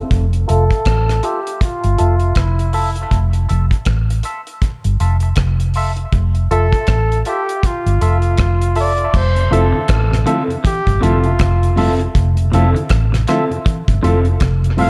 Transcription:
0.11 fingered electric bass F1, kick, closed hi-hat
0.33 closed hi-hat
0.48 fingered electric bass F1, synth stab F4 A4 E5, flugelhorn A4, closed hi-hat
0.71 kick, closed hi-hat
0.85 fingered electric bass A1, kick, cross-stick, closed hi-hat
1.09 cross-stick, closed hi-hat
1.23 synth stab F4 A4 E5, flugelhorn G4, closed hi-hat
1.47 closed hi-hat
1.61 flugelhorn F4, kick, closed hi-hat
1.84 fingered electric bass G1, closed hi-hat
1.98 fingered electric bass F1, synth stab F4 A4 E5, closed hi-hat
2.20 closed hi-hat
2.35 fingered electric bass F1, flugelhorn E4, kick, cross-stick, closed hi-hat
2.59 closed hi-hat
2.73 synth stab F4 A4 E5, open hi-hat
2.96 closed hi-hat
3.11 fingered electric bass F1, kick, closed hi-hat
3.33 closed hi-hat
3.48 fingered electric bass F1, synth stab F4 A4 E5, closed hi-hat
3.71 kick, closed hi-hat
3.85 fingered electric bass A1, kick, cross-stick, closed hi-hat
4.10 closed hi-hat
4.23 synth stab F4 A4 E5, closed hi-hat
4.47 closed hi-hat
4.62 kick, closed hi-hat
4.84 fingered electric bass G1, closed hi-hat
5.00 fingered electric bass F1, synth stab F4 A4 E5, closed hi-hat
5.20 synth stab A4 E5, closed hi-hat
5.36 fingered electric bass F1, kick, cross-stick, closed hi-hat
5.60 closed hi-hat
5.74 synth stab F4 A4 E5, open hi-hat
5.97 closed hi-hat
6.12 fingered electric bass F1, kick, closed hi-hat
6.35 closed hi-hat
6.51 fingered electric bass F1, synth stab F4 A4 E5, flugelhorn A4, closed hi-hat
6.73 kick, closed hi-hat
6.87 fingered electric bass A1, kick, cross-stick, closed hi-hat
7.12 closed hi-hat
7.25 synth stab F4 A4 E5, flugelhorn G4, closed hi-hat
7.49 closed hi-hat
7.63 flugelhorn F4, kick, closed hi-hat
7.86 fingered electric bass G1, closed hi-hat
8.01 fingered electric bass F1, synth stab F4 A4 E5, closed hi-hat
8.22 closed hi-hat
8.37 fingered electric bass F1, kick, cross-stick, closed hi-hat
8.61 closed hi-hat
8.75 synth stab F4 A4 E5, open hi-hat
8.80 flugelhorn D5
8.98 closed hi-hat
9.14 fingered electric bass F1, flugelhorn C5, kick, crash
9.36 tonewheel organ F2 C3, closed hi-hat
9.51 fingered electric bass F1, clean electric guitar C3 C4 E4 A4, tonewheel organ F3 A3 E4, synth stab F4 A4 E5, flugelhorn A4, closed hi-hat
9.73 tonewheel organ F2 C3, clean electric guitar D3
9.88 fingered electric bass A1, clean electric guitar E3, kick, cross-stick, closed hi-hat
10.10 tonewheel organ F2 C3, clean electric guitar C3, cross-stick, closed hi-hat
10.26 clean electric guitar D3 C4 E4 A4, tonewheel organ F3 A3 E4, synth stab F4 A4 E5, closed hi-hat
10.48 tonewheel organ F2 C3, closed hi-hat
10.64 clean electric guitar E3, flugelhorn G4, kick, closed hi-hat
10.86 fingered electric bass G1, tonewheel organ F2 C3, kick, closed hi-hat
11.00 fingered electric bass F1, clean electric guitar D3 C4 E4 A4, tonewheel organ F3 A3 E4, synth stab F4 A4 E5, flugelhorn F4, closed hi-hat
11.24 tonewheel organ F2 C3, synth stab A4 E5, closed hi-hat
11.39 fingered electric bass F1, clean electric guitar C3, kick, cross-stick, closed hi-hat
11.62 tonewheel organ F2 C3, closed hi-hat
11.76 clean electric guitar G2 C4 E4 A4, tonewheel organ F3 A3 E4, synth stab F4 A4 E5, open hi-hat
11.99 tonewheel organ F2 C3, closed hi-hat
12.15 fingered electric bass F1, kick, closed hi-hat
12.37 tonewheel organ F2 C3, closed hi-hat
12.52 fingered electric bass F1, clean electric guitar C3 C4 E4 A4, tonewheel organ F3 A3 E4, synth stab F4 A4 E5, closed hi-hat
12.75 tonewheel organ F2 C3, clean electric guitar D3, closed hi-hat
12.89 fingered electric bass A1, clean electric guitar E3, kick, cross-stick, closed hi-hat
13.12 tonewheel organ F2 C3, clean electric guitar C3, cross-stick, closed hi-hat
13.28 clean electric guitar D3 C4 E4 A4, tonewheel organ F3 A3 E4, synth stab F4 A4 E5, cross-stick, closed hi-hat
13.50 tonewheel organ F2 C3, closed hi-hat
13.66 clean electric guitar E3, kick, closed hi-hat
13.88 fingered electric bass G1, tonewheel organ F2 C3, kick, closed hi-hat
14.02 fingered electric bass F1, clean electric guitar D3 C4 E4 A4, tonewheel organ F3 A3 E4, synth stab F4 A4 E5, closed hi-hat
14.24 tonewheel organ F2 C3, closed hi-hat
14.40 fingered electric bass F1, clean electric guitar C3, kick, cross-stick, closed hi-hat
14.62 tonewheel organ F2 C3, closed hi-hat
14.77 clean electric guitar G2 C4 E4 A4, tonewheel organ F3 A3 E4, synth stab F4 A4 E5, open hi-hat
14.81 flugelhorn F5

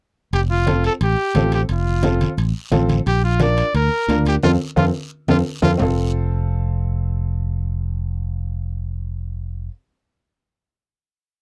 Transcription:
0.33 fingered electric bass F1, trumpet G4, high timbale, long guiro
0.50 trumpet F4, high conga
0.67 upright piano C4 F4 A4, high conga, high timbale, short guiro
0.84 trumpet A4, high timbale, short guiro
1.01 fingered electric bass A1, trumpet G4, high conga, high timbale, long guiro
1.35 fingered electric bass A1, upright piano C4 F4 A4, high conga, high timbale, low timbale, short guiro
1.52 trumpet G4, high timbale, short guiro
1.69 fingered electric bass F1, trumpet F4, high timbale, long guiro
1.86 high conga
2.03 upright piano C4 F4 A4, high conga, high timbale, short guiro
2.21 high conga, high timbale, short guiro
2.37 fingered electric bass A1, high conga, high timbale, long guiro
2.72 fingered electric bass A1, upright piano C4 F4 A4, high conga, high timbale, low timbale, short guiro
2.89 high conga, high timbale, short guiro
3.06 fingered electric bass A#1, trumpet G4, high timbale, long guiro
3.23 trumpet F4, high conga
3.39 upright piano D4 F4 A#4, trumpet D5, high conga, high timbale, short guiro
3.57 high timbale, short guiro
3.74 fingered electric bass D2, trumpet A#4, high conga, high timbale, long guiro
4.08 fingered electric bass D2, upright piano D4 F4 A#4, high conga, high timbale, short guiro
4.25 trumpet G4, high conga, high timbale, short guiro
4.43 fingered electric bass F2, upright piano C4 F4 A4, trumpet F4, high conga, high timbale, long guiro
4.76 fingered electric bass F2, upright piano C4 F4 A4, trumpet F4, high conga, high timbale, long guiro
5.28 fingered electric bass F2, upright piano C4 F4 A4, trumpet F4, high conga, high timbale, long guiro
5.62 fingered electric bass F2, upright piano C4 F4 A4, trumpet F4, high conga, high timbale
5.78 fingered electric bass F1, upright piano C4 F4, low conga, low timbale, long guiro
5.82 upright piano A4

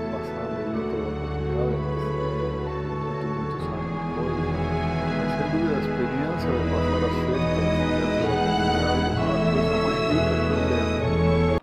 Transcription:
Already playing: double bass section E1, grand piano E2 A3 C#4 D#4 E4, cello section E2, harp C#3 E3 A3 E4 A4 E5 B5 C#6, viola section C#3 A3, french horn section A3 E4, flute section A4, violin section A4 A5, clarinet C#5, cor anglais E5
0.04 grand piano F#4
0.27 grand piano E4, clarinet B4
0.50 grand piano G#3, harp E4
0.73 grand piano D2, double bass section D2, cello section D2, harp D3, flute section F#4, violin section F#4 F#5, clarinet A4, cor anglais D5
0.97 grand piano F#3, harp F#3
1.22 harp C#4, clarinet A4, grand piano A4
1.47 harp A3, grand piano G#4
1.71 grand piano A3, harp F#4, clarinet G#4, flute section B4, violin section B4 B5, cor anglais C#5
1.96 grand piano F#3, harp C#5
2.20 grand piano C#4, harp A5
2.43 grand piano F#3, harp F#5
2.65 clarinet F#4, flute section A4, violin section A4 A5, grand piano A4, cor anglais C#5, harp A5
2.89 grand piano B4, harp C#5
3.12 harp F#4, clarinet F#4, grand piano A4
3.36 grand piano F#3, harp A4
3.59 double bass section E1, grand piano E2, cello section E2, viola section D#3 G#3, harp E3, french horn section G#3 B3, flute section G#4, clarinet G#4, violin section G#4 G#5
3.82 harp B3, grand piano B3
4.06 harp D#3, grand piano G#4
4.31 grand piano F#4
4.54 grand piano G#4, harp B4, clarinet C#5, cor anglais E5
4.78 grand piano B3
5.01 grand piano D#3, clarinet B4, harp G#5
5.26 grand piano B3, harp B5
5.48 grand piano G#4, clarinet B4, cor anglais E5, harp G#5
5.72 grand piano A4
5.96 grand piano G#4, harp B4
6.19 grand piano B3
6.41 double bass section E1, grand piano E2, cello section E2, harp E3, french horn section G#3 D#4, viola section B3 D#4, clarinet G#4, flute section B4, violin section B4 B5, cor anglais D#5
6.64 viola section G#3 E4, grand piano B3, harp B3
6.87 viola section B3 D#4, harp D#4, grand piano G#4
7.11 viola section G#3 E4, grand piano F#4
7.33 double bass section E1, cello section E2, viola section B3 D#4, grand piano G#4, harp B4, cor anglais B4, clarinet C#5, flute section D#5, violin section D#5 D#6
7.56 viola section G#3 E4, grand piano B3, harp D#5
7.79 viola section B3 D#4, grand piano D#4, clarinet B4, harp G#5
8.01 viola section G#3 E4, grand piano B3, harp B5
8.24 double bass section E1, cello section E2, viola section B3 D#4, grand piano G#4, clarinet G#4, cor anglais B4, flute section F#5, violin section F#5 F#6, harp G#5
8.47 viola section G#3 E4, grand piano A4, harp D#5
8.70 viola section B3 D#4, grand piano G#4, harp B4
8.93 viola section G#3 E4, grand piano B3, harp E4
9.16 double bass section E1, grand piano E2, cello section E2, french horn section E3 E4, harp E3, viola section G#3 C#4, clarinet A4, cor anglais C#5, violin section E5 E6, flute section E5
9.39 viola section A3 E4, harp A3, grand piano A3
9.62 harp C#3, viola section G#3 C#4, grand piano A4, cor anglais C#5
9.86 viola section A3 E4, grand piano F#4
10.09 double bass section E1, cello section E2, viola section G#3 C#4, grand piano G#4, cor anglais G#4, clarinet B4
10.32 viola section A3 E4, grand piano A3, harp C#6
10.55 viola section G#3 C#4, grand piano C#4, cor anglais A4, flute section D#5, violin section D#5 D#6, harp G#5
10.79 grand piano A3, viola section A3 E4, harp E5
11.02 double bass section E1, cello section E2, viola section G#3 C#4, grand piano A4, clarinet A4, flute section C#5, violin section C#5 C#6, harp G#5
11.25 viola section A3 E4, grand piano A4
11.48 viola section G#3 C#4, grand piano E4, clarinet G#4

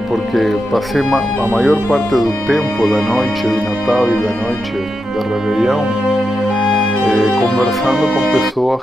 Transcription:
Already playing: cello G#2, viola A#3, violin C4 C5
0.42 viola G#3
0.89 violin G#4 G#5
1.36 violin G4 G5
1.83 violin F4 F5
2.29 viola C#4, violin D#4 D#5
3.71 viola C4
4.17 viola A#3
4.64 viola C#4
5.08 cello G#2, viola C4
5.54 violin C4 C5
6.49 viola C4, violin G#4 G#5
6.96 violin G4 G5
7.40 violin F4 F5
7.84 cello C2, violin D#4 D#5

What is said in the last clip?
porque passei a maior parte do tempo da noite de Natal e da noite de Réveillon eh, conversando com pessoas